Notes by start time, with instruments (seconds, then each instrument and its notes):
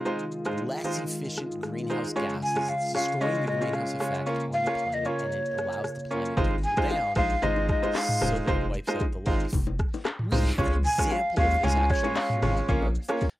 Already playing: analog synth pad G#3 F4
0.05 analog synth pad D#3, grand piano G#3 D#4 F4 C5, shaker
0.19 shaker
0.32 shaker
0.45 grand piano G#3 D#4 F4 C5, cross-stick, shaker
0.57 shaker
0.71 shaker
0.84 grand piano G#3 D#4 F4 C5, shaker
0.98 shaker
1.11 shaker
1.24 shaker
1.37 cross-stick, shaker
1.51 shaker
1.63 cross-stick, shaker
1.78 shaker
1.90 grand piano G#3 D#4 F4 C5, shaker
2.04 shaker
2.16 analog synth pad C#3, grand piano G#3 C#4 F4 C#5, shaker
2.29 shaker
2.42 flute G#5, shaker
2.56 grand piano G#3 C#4 F4 C#5, cross-stick, shaker
2.68 flute F5, shaker
2.82 shaker
2.94 grand piano G#3 C#4 F4 C#5, flute F5, cross-stick, shaker
3.08 shaker
3.21 grand piano G#3 C#4 F4 C#5, flute D#5, shaker
3.35 shaker
3.47 flute D#5, cross-stick, shaker
3.61 grand piano G#3 C#4 F4 C#5, shaker
3.73 flute F5, cross-stick, shaker
3.88 shaker
4.00 grand piano G#3 C#4 F4 C#5, cross-stick, shaker
4.15 shaker
4.26 grand piano A#3 C#4 F4 C#5, analog synth pad A#3, shaker
4.40 shaker
4.53 flute F5, shaker
4.66 grand piano A#3 C#4 F4 C#5, cross-stick, shaker
4.78 shaker
4.92 flute D#5, shaker
5.05 grand piano A#3 C#4 F4 C#5, flute C#5, shaker
5.19 shaker
5.32 shaker
5.46 shaker
5.58 cross-stick, shaker
5.73 shaker
5.84 cross-stick, shaker
5.99 shaker
6.11 grand piano A#3 C#4 F4 C#5, shaker
6.25 shaker
6.37 sub bass G#1, grand piano G#3 D#4 F4 C5, kick, low conga, shaker
6.51 high bongo
6.63 flute G#5, shaker
6.77 grand piano G#3 D#4 F4 C5, kick, cross-stick, shaker
6.89 flute F5, high bongo, shaker
7.15 sub bass A#1, grand piano G#3 D#4 F4 C5, flute F5, kick, cross-stick, open hi-hat, shaker
7.30 shaker
7.42 sub bass G#1, grand piano G#3 D#4 F4 C5, flute D#5, low conga, shaker
7.56 low bongo
7.69 flute D#5, kick, cross-stick, shaker
7.82 grand piano G#3 D#4 F4 C5, low bongo, shaker
7.95 flute F5, clap, high bongo, shaker
8.09 mid tom
8.21 sub bass D#1, grand piano G#3 D#4 F4 C5, cross-stick, mid tom, open hi-hat, high bongo, low conga, shaker
8.36 shaker
8.47 sub bass F1, grand piano G#3 D#4 F4 C5, kick, low conga, shaker
8.61 high bongo
8.74 shaker
8.87 grand piano G#3 D#4 F4 C5, cross-stick, shaker
9.00 kick, high bongo, shaker
9.26 sub bass G#1, grand piano G#3 D#4 F4 C5, kick, open hi-hat, shaker
9.40 shaker
9.53 sub bass F1, kick, low conga, shaker
9.67 low bongo
9.79 kick, cross-stick, shaker
9.94 low bongo, shaker
10.05 cross-stick, clap, high bongo, shaker
10.19 mid tom
10.32 sub bass C2, grand piano G#3 D#4 F4 C5, mid tom, open hi-hat, high bongo, low conga, shaker
10.46 shaker
10.58 sub bass C#2, grand piano G#3 C#4 F4 C#5, kick, low conga, shaker
10.72 high bongo
10.84 flute G#5, shaker
10.98 grand piano G#3 C#4 F4 C#5, kick, cross-stick, shaker
11.10 flute F5, high bongo, shaker
11.36 sub bass D#2, grand piano G#3 C#4 F4 C#5, flute F5, kick, cross-stick, open hi-hat, shaker
11.51 shaker
11.63 sub bass C#2, grand piano G#3 C#4 F4 C#5, flute G#5, low conga, shaker
11.77 low bongo
11.90 flute C#5, kick, cross-stick, shaker
12.03 grand piano G#3 C#4 F4 C#5, low bongo, shaker
12.16 flute F5, clap, high bongo, shaker
12.30 mid tom
12.42 sub bass G#1, grand piano G#3 C#4 F4 C#5, cross-stick, mid tom, open hi-hat, high bongo, low conga, shaker
12.57 shaker
12.68 sub bass A#1, grand piano A#3 C#4 F4 C#5, kick, low conga, shaker
12.82 high bongo
12.95 shaker
13.08 grand piano A#3 C#4 F4 C#5, cross-stick, shaker
13.21 kick, high bongo, shaker